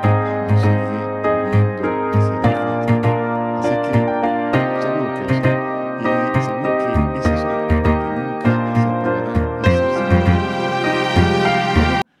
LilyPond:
<<
  \new Staff \with { instrumentName = "Violin section" } { \time 4/4 \key f \dorian \tempo 4 = 100 r1 | r1 | r1 | r1 |
<g' g''>1 | }
  \new Staff \with { instrumentName = "Grand piano" } { \time 4/4 \key f \dorian << { g''16 r2. r8. | r2 r8 bes''16 g''16 f''8 ees''8 | r1 | r1 |
<c' c''>4. r8 <ees' ees''>4 <f' f''>4 | } \\ { <c' ees' aes' ees''>4 <c' ees' aes' ees''>4 <c' ees' aes' ees''>4 <c' ees' aes' bes'>4 | <bes d' f' d''>4 <bes d' f' bes'>4 <bes d' f' d''>4 <bes d' f' d''>8 <c' ees' g'>8~ | <c' ees' g'>4 <c' ees' g' ees''>4 <c' ees' g' ees''>4 <c' ees' g' ees''>4 | <bes ees' g' ees''>4 <bes ees' g' ees''>4 <bes d' f' c''>4 <bes d' f' c''>4 |
r1 | } >> }
  \new Staff \with { instrumentName = "Grand piano" } { \clef bass \time 4/4 \key f \dorian aes,4. r2 r8 | bes,4. r2 c8~ | c4 r2. | ees4. r8 bes,4. r8 |
r8 <g aes f'>8 r4. <g aes f'>8 r4 | }
  \new Staff \with { instrumentName = "String section" } { \time 4/4 \key f \dorian r1 | r1 | r1 | r1 |
<c f f' g'>1 | }
  \new Staff \with { instrumentName = "Cello" } { \clef bass \time 4/4 \key f \dorian aes,8. aes,16 aes,4. aes,4 aes,8 | bes,8. bes,16 bes,4. bes,4 c8~ | c8. c16 c4. c4 d,8 | ees,8. ees,16 ees,4 bes,8 bes,4 ees,8 |
f,8. f,16 f,4. f,4 ees,8 | }
>>